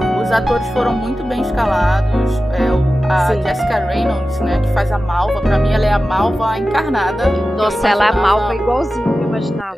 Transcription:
0.00 0.88 B1 medium
0.00 0.44 G#3 medium
0.00 0.44 C#4 medium
0.00 0.44 D#4 medium
0.00 0.45 F#4 medium
0.00 0.48 F#5 medium
0.47 0.75 G#5 medium
0.76 0.90 G#3 medium
0.76 0.90 C#4 soft
0.76 0.91 D#4 soft
0.76 0.91 F#4 medium
0.76 1.33 F#5 medium
0.91 1.48 F#1 medium
1.37 1.82 G#3 soft
1.37 1.83 C#4 soft
1.37 1.83 D#4 soft
1.37 1.83 F4 soft
1.52 1.66 G#1 soft
1.65 1.81 G1 medium
1.65 1.78 D#5 medium
1.80 2.68 G#1 medium
1.80 2.53 D#5 medium
2.12 2.25 A#3 medium
2.12 2.26 C4 medium
2.12 2.26 D#4 medium
2.12 2.27 F#4 medium
2.58 2.71 A#3 medium
2.58 2.71 C4 medium
2.58 2.72 D#4 medium
2.58 2.72 F#4 medium
2.71 3.44 C2 medium
3.03 3.50 D#5 medium
3.45 3.62 C2 medium
3.45 3.50 F#5 medium
3.59 4.49 C#2 medium
3.59 4.03 F5 medium
3.94 4.07 G#3 soft
3.94 4.07 C4 soft
3.94 4.07 D#4 soft
3.94 4.08 F4 medium
4.05 4.53 C#5 medium
4.40 4.53 G#3 soft
4.40 4.53 C4 soft
4.40 4.53 D#4 soft
4.40 4.53 F4 medium
4.51 5.39 G#1 medium
4.51 4.94 C5 medium
5.28 5.42 C#5 medium
5.43 5.99 F1 medium
5.43 6.13 G#3 medium
5.43 6.13 B3 soft
5.43 6.14 D#4 soft
5.43 6.14 G4 medium
5.43 6.16 D#5 medium
6.03 6.17 B1 medium
6.18 6.32 F2 medium
6.18 6.32 F#3 medium
6.18 6.32 G#3 soft
6.18 6.33 D4 soft
6.18 6.33 F4 medium
6.33 7.20 A#1 medium
6.55 6.64 G4 medium
6.67 7.08 G#4 medium
7.09 7.14 A#4 medium
7.21 7.95 D#2 medium
7.21 7.51 F#3 soft
7.21 7.52 G#3 soft
7.21 7.52 C#4 soft
7.21 7.25 C5 medium
7.21 7.66 C#5 medium
7.25 7.52 F4 medium
7.69 7.98 A#4 medium
7.99 8.05 B4 medium
7.99 muted upright bass stroke soft
8.13 9.00 A#1 medium
8.13 8.57 G#4 medium
8.59 8.91 G#4 medium
8.91 9.61 A#4 medium
9.05 9.61 F#2 medium
9.05 9.61 D3 soft
9.05 9.61 E3 soft
9.05 9.61 A#3 soft
9.05 9.61 C#4 medium

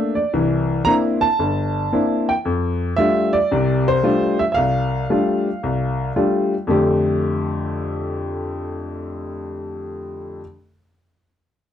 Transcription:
0.00 0.18 A3 medium
0.00 0.18 A#3 soft
0.00 0.19 D4 medium
0.00 0.12 E5 medium
0.15 0.31 D5 medium
0.33 0.79 C2 medium
0.33 0.80 E3 medium
0.85 1.24 A#3 medium
0.85 1.25 C4 soft
0.85 1.25 D4 soft
0.85 1.25 E4 medium
0.85 0.93 A#5 loud
1.21 2.31 A5 medium
1.39 1.85 G1 medium
1.93 2.30 A#3 medium
1.93 2.30 C4 soft
1.93 2.30 D4 soft
1.93 2.30 E4 medium
2.29 2.34 G5 medium
2.45 2.91 F2 medium
2.96 3.36 G3 soft
2.96 3.36 A3 soft
2.96 3.36 D4 soft
2.96 3.36 F4 medium
2.96 3.34 E5 medium
3.33 3.83 D5 medium
3.51 3.97 C2 medium
3.51 3.97 C3 medium
3.88 4.37 C5 loud
4.03 4.41 G3 soft
4.03 4.41 A3 medium
4.03 4.42 D4 soft
4.03 4.42 F4 medium
4.39 4.44 E5 medium
4.52 4.56 E5 medium
4.52 6.10 F5 medium
4.56 5.02 C2 medium
5.10 5.47 G3 soft
5.10 5.47 A3 soft
5.10 5.48 D4 soft
5.10 5.48 F4 medium
5.63 6.09 C2 medium
6.16 6.53 G3 medium
6.16 6.53 A3 soft
6.16 6.53 D4 soft
6.16 6.53 F4 medium
6.67 10.38 F2 medium
6.67 10.39 D3 medium
6.67 10.40 A3 medium
6.67 10.41 G4 medium

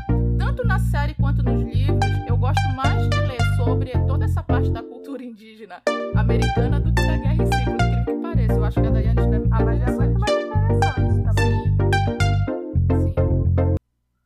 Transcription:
0.00 1.15 G5 medium
0.09 0.51 A#1 medium
0.09 0.77 A#3 medium
0.09 0.77 D4 medium
0.09 0.77 F4 medium
0.09 0.77 A#4 medium
0.64 1.06 A#1 medium
1.19 1.61 A#1 medium
1.46 1.72 A#3 medium
1.46 1.72 D4 medium
1.46 1.72 F4 medium
1.46 1.72 G4 loud
1.74 2.16 G1 loud
1.88 2.47 A#3 medium
1.88 2.47 D4 medium
1.88 2.48 F4 medium
1.88 2.48 G4 medium
2.02 2.56 G5 loud
2.29 2.71 G1 medium
2.57 2.82 G5 loud
2.84 3.26 G1 medium
2.84 3.35 A#3 medium
2.84 3.35 D4 medium
2.84 3.35 F4 medium
2.84 3.35 A#4 medium
2.84 3.10 F5 loud
3.12 3.24 D5 loud
3.39 3.81 G1 medium
3.39 5.01 F5 medium
3.66 3.84 C4 medium
3.66 3.84 D#4 medium
3.66 3.84 F4 medium
3.66 3.84 A4 medium
3.94 4.37 F1 loud
3.94 4.28 C4 medium
3.94 4.28 D#4 medium
3.94 4.29 F4 medium
3.94 4.29 A4 medium
4.49 4.71 F1 medium
4.49 5.18 C4 medium
4.49 5.18 D#4 medium
4.49 5.18 F4 medium
4.49 5.18 A4 loud
5.87 6.12 A#3 medium
5.87 6.12 D4 medium
5.87 6.12 F4 medium
5.87 6.12 G4 medium
5.87 6.13 A#4 medium
5.87 6.44 D5 loud
6.15 6.47 A#1 loud
6.29 6.45 A#3 medium
6.29 6.45 D4 medium
6.29 6.45 F4 medium
6.29 6.45 G4 medium
6.29 6.45 A4 medium
6.42 6.99 G5 loud
6.56 6.67 A#1 medium
6.56 6.82 A#3 medium
6.56 6.82 D4 medium
6.56 6.82 F4 medium
6.56 6.82 G4 medium
6.56 6.82 A#4 medium
6.70 6.81 A#1 loud
6.84 7.15 A#1 loud
6.97 7.22 A#3 medium
6.97 7.23 D4 medium
6.97 7.23 F4 medium
6.97 7.23 G4 medium
6.97 7.23 C5 medium
6.97 7.54 A5 loud
7.25 7.67 A#1 medium
7.39 7.55 A#3 medium
7.39 7.55 D4 medium
7.39 7.55 F4 medium
7.39 7.56 G4 medium
7.39 7.56 A#4 medium
7.52 7.80 G5 loud
7.66 7.92 A#3 medium
7.66 7.92 D4 medium
7.66 7.92 F4 medium
7.66 7.92 G4 medium
7.66 7.92 A#4 medium
7.79 8.01 A#1 medium
7.79 9.41 F5 medium
8.07 8.33 A#3 medium
8.07 8.33 D4 medium
8.07 8.33 F4 medium
8.07 8.33 G4 medium
8.07 8.33 A#4 medium
8.35 8.67 A#1 loud
8.49 8.65 A#3 medium
8.49 8.65 D4 medium
8.49 8.66 F4 medium
8.49 8.66 G4 medium
8.49 8.66 A#4 medium
8.76 8.87 A#1 medium
8.76 9.02 A#3 medium
8.76 9.02 D4 medium
8.76 9.02 F4 medium
8.76 9.02 G4 medium
8.76 9.02 C5 loud
8.90 9.01 A#1 loud
9.04 9.35 A#1 loud
9.17 9.43 A#3 medium
9.17 9.43 D4 medium
9.17 9.43 F4 medium
9.17 9.43 G4 medium
9.17 9.43 A#4 loud
9.45 9.87 A#1 medium
9.59 9.75 A#3 loud
9.59 9.76 D4 medium
9.59 9.76 F4 medium
9.59 9.76 G4 medium
9.59 9.76 A4 loud
9.87 10.12 A#3 medium
9.87 10.12 D4 medium
9.87 10.12 F4 medium
9.87 10.12 G4 medium
9.87 10.12 A#4 loud
10.00 10.21 A#1 medium
10.27 10.53 A#3 medium
10.27 10.53 D4 medium
10.27 10.53 F4 medium
10.27 10.53 G4 medium
10.27 10.53 A#4 medium
10.27 10.79 D5 loud
10.55 10.87 G1 loud
10.69 10.86 A#3 medium
10.69 10.86 D4 medium
10.69 10.86 F4 medium
10.69 10.86 G4 medium
10.69 10.86 A#4 medium
10.82 11.33 G5 loud
10.97 11.07 G1 medium
10.97 11.22 A#3 medium
10.97 11.22 D4 medium
10.97 11.22 F4 medium
10.97 11.22 G4 medium
10.97 11.22 A#4 medium
11.10 11.21 G1 loud
11.25 11.56 G1 loud
11.37 11.63 A#3 medium
11.37 11.63 D4 medium
11.37 11.63 F4 medium
11.37 11.63 G4 medium
11.37 11.63 A#4 medium
11.37 11.94 A5 loud
11.65 12.07 G1 medium
11.79 11.96 A#3 medium
11.79 11.96 D4 medium
11.79 11.96 F4 medium
11.79 11.96 G4 medium
11.79 11.96 A#4 medium
11.93 12.21 G5 loud
12.07 12.32 A#3 medium
12.07 12.32 D4 medium
12.07 12.32 F4 medium
12.07 12.32 G4 medium
12.07 12.32 A#4 medium
12.20 12.41 G1 medium
12.20 13.77 F5 medium
12.47 12.73 C4 medium
12.47 12.73 D#4 medium
12.47 12.73 F4 medium
12.47 12.73 A4 medium
12.47 12.73 C5 medium
12.75 13.07 F1 loud
12.90 13.06 C4 medium
12.90 13.06 D#4 medium
12.90 13.06 F4 medium
12.90 13.06 A4 medium
12.90 13.06 C5 loud
13.17 13.27 F1 medium
13.17 13.42 C4 loud
13.17 13.42 D#4 medium
13.17 13.42 F4 medium
13.17 13.42 A4 medium
13.17 13.43 C5 loud
13.30 13.41 F1 loud
13.45 13.76 F1 loud
13.58 13.77 C4 medium
13.58 13.77 D#4 medium
13.58 13.77 F4 medium
13.58 13.77 A4 medium
13.58 13.77 C5 loud

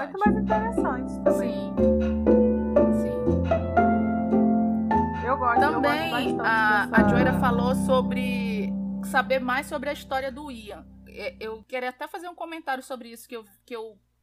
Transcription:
0.26 0.76 C2 soft
0.51 1.27 E5 medium
0.77 1.23 C4 soft
0.77 1.24 D4 soft
0.77 1.24 G4 soft
1.26 1.73 C4 soft
1.26 1.73 D4 soft
1.26 1.74 G4 soft
1.26 1.77 D5 medium
1.77 2.26 D2 soft
1.77 2.27 C5 medium
2.27 2.72 A3 soft
2.27 2.73 D4 soft
2.27 2.73 F4 soft
2.27 2.76 B4 medium
2.76 3.22 A3 soft
2.76 3.23 D4 soft
2.76 3.23 F4 soft
2.76 3.26 D5 medium
3.26 3.75 F2 soft
3.51 3.77 E5 medium
3.77 4.27 A3 soft
3.77 4.27 C4 soft
3.77 4.28 G4 soft
3.77 4.91 F5 medium
4.31 4.88 A3 soft
4.31 4.88 C4 soft
4.31 4.88 G4 soft
4.91 5.55 E2 soft
4.91 5.56 A5 medium
5.56 6.21 B3 soft
5.56 6.21 E4 soft
5.56 6.21 G4 soft
5.56 6.61 G5 medium
6.25 6.94 B3 soft
6.25 6.94 E4 soft
6.25 6.95 G4 soft
6.97 10.05 C2 medium
7.02 10.09 G2 soft
7.06 10.13 E3 soft
7.11 10.18 G3 soft
7.16 10.23 C4 soft
7.20 10.27 D4 soft

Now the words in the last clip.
é muito mais interessante também. Sim. Sim. Eu gosto, também, eu gosto a, dessa... a Joyra falou sobre saber mais sobre a história do Ian. É, eu queria até fazer um comentário sobre isso que eu, que eu